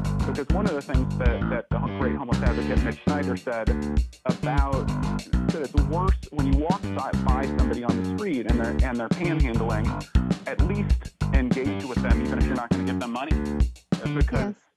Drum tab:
CC |----------------|x---------------|----------------|----------------|
HH |xxxx-xxx--------|-xxx-xxxxxxx-xxx|xxxx-xxxxxxx-xxx|xxxx-xxxxxxx-xxx|
SD |-o--o----------o|----o-------o--o|-o--o-------o--o|-o--o-------o---|
BD |---o--o-o-------|o-o-----o-o---o-|---o--o-o--o----|o-o-----o-o---o-|

CC |----------------|----------------|
HH |xxxx-xxxxxxx-xox|xxxx-xxxxxxx-xxx|
SD |-o--o-------o--o|-o--o-------o--o|
BD |---o--o-o--o----|o-o-----o-o---o-|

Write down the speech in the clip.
Because one of the things that, that the great homeless advocate Mitch Snyder said about, he said it's worse when you walk by somebody on the street and they're, and they're panhandling, at least engage with them even if you're not going to give them money uh, because